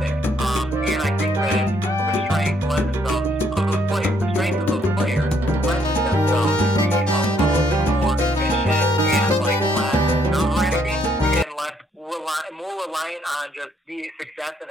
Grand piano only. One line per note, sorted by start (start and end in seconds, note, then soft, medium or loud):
0.09 0.34 B3 medium
0.09 0.34 B4 medium
0.09 0.34 D5 medium
0.40 0.53 G3 medium
0.40 0.53 G4 medium
0.40 0.53 A#4 medium
0.55 0.68 D#3 medium
0.55 0.68 D#4 medium
0.55 0.68 D#5 medium
0.72 0.98 D#3 medium
0.72 0.98 D#4 medium
0.72 0.98 C5 medium
1.03 1.16 G3 medium
1.03 1.17 G4 medium
1.03 1.17 A#4 medium
1.19 1.32 D#3 medium
1.19 1.32 D#4 medium
1.19 1.33 D#5 medium
1.35 1.61 G3 medium
1.35 1.61 G4 medium
1.35 1.62 A#4 medium
1.66 1.92 F3 medium
1.66 1.93 F4 medium
1.66 1.93 F5 medium
1.99 2.25 B3 medium
1.99 2.25 B4 medium
1.99 2.25 D5 medium
2.29 2.43 F3 medium
2.29 2.43 F4 medium
2.29 2.43 F5 medium
2.46 2.59 B3 medium
2.46 2.59 B4 medium
2.46 2.59 D5 medium
2.62 2.88 B3 medium
2.62 2.88 B4 medium
2.62 2.89 D5 medium
2.94 3.07 G3 medium
2.94 3.07 G4 medium
2.94 3.07 A#4 medium
3.10 3.23 D#3 medium
3.10 3.23 D#4 medium
3.10 3.23 D#5 medium
3.25 3.51 D#3 medium
3.25 3.51 D#4 medium
3.25 3.52 D#5 medium
3.56 3.70 G3 medium
3.56 3.70 G4 medium
3.56 3.70 A#4 medium
3.73 3.86 D#3 medium
3.73 3.86 D#4 medium
3.73 3.86 D#5 medium
3.89 4.15 G3 medium
3.89 4.16 G4 medium
3.89 4.16 A#4 medium
4.22 4.48 F3 medium
4.22 4.47 F4 medium
4.22 4.48 F5 medium
4.53 4.79 B3 medium
4.53 4.79 B4 medium
4.53 4.79 D5 medium
4.84 4.97 F3 medium
4.84 4.98 F4 medium
4.84 4.98 F5 medium
5.01 5.14 B3 medium
5.01 5.14 B4 medium
5.01 5.14 D5 medium
5.16 5.42 B3 medium
5.16 5.43 B4 medium
5.16 5.43 D5 medium
5.47 5.61 G3 medium
5.47 5.61 G4 medium
5.47 5.61 A#4 medium
5.63 5.90 D#3 medium
5.63 5.90 D#4 medium
5.63 5.90 D#5 medium
5.96 6.09 A#3 medium
5.96 6.10 A#4 medium
5.96 6.09 A#5 medium
6.13 6.39 G3 medium
6.13 6.38 G4 medium
6.13 6.39 G5 medium
6.45 6.57 D#3 loud
6.45 6.57 D#4 medium
6.45 6.57 D#5 medium
6.61 6.73 G3 medium
6.61 6.74 G4 medium
6.61 6.74 G5 medium
6.77 7.02 D4 medium
6.77 7.02 D5 medium
6.77 7.03 D6 medium
7.09 7.34 G3 medium
7.09 7.34 G4 medium
7.09 7.34 G5 medium
7.40 7.65 D3 medium
7.40 7.65 D4 loud
7.40 7.66 D5 medium
7.71 7.84 G3 medium
7.71 7.84 G4 medium
7.71 7.84 G5 medium
7.87 8.13 D4 medium
7.87 8.13 D5 medium
7.87 8.13 D6 medium
8.19 8.45 D#3 medium
8.19 8.45 D#4 medium
8.19 8.45 D#5 medium
8.51 8.64 A#3 medium
8.51 8.64 A#4 medium
8.51 8.64 A#5 medium
8.66 8.92 G3 medium
8.66 8.92 G4 medium
8.66 8.92 G5 medium
8.98 9.11 D#3 medium
8.98 9.11 D#4 medium
8.98 9.11 D#5 loud
9.14 9.27 G3 medium
9.14 9.27 G4 medium
9.14 9.27 G5 medium
9.29 9.55 D4 medium
9.29 9.55 D5 medium
9.29 9.56 D6 medium
9.62 9.88 G3 medium
9.62 9.87 G4 medium
9.62 9.87 G5 medium
9.93 10.19 B2 loud
9.93 10.19 B3 medium
9.93 10.19 D5 loud
10.25 10.38 G3 medium
10.25 10.38 G4 medium
10.25 10.38 G5 medium
10.40 10.66 D4 medium
10.40 10.67 D5 medium
10.40 10.67 D6 medium
10.72 10.98 D#3 medium
10.72 10.98 D#4 medium
10.72 10.98 D#5 medium
11.05 11.17 A#3 medium
11.05 11.18 A#4 medium
11.05 11.18 A#5 medium
11.21 11.42 G3 medium
11.21 11.42 G4 medium
11.21 11.42 G5 medium